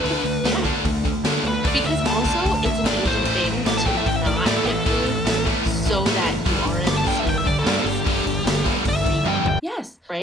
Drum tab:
CC |--------|--------|x-------|--------|
HH |oooooooo|oooooooo|-ooooooo|oooooooo|
SD |--o---o-|--o---o-|--o---o-|--o---o-|
T1 |--------|--------|--------|--------|
FT |--------|--------|--------|--------|
BD |---ooo--|o--ooo-o|---ooo--|o--ooo--|

CC |--------|--------|
HH |oooooooo|oooooo--|
SD |--o---o-|--o-----|
T1 |--------|------o-|
FT |--------|-------o|
BD |o--ooo--|o--ooo--|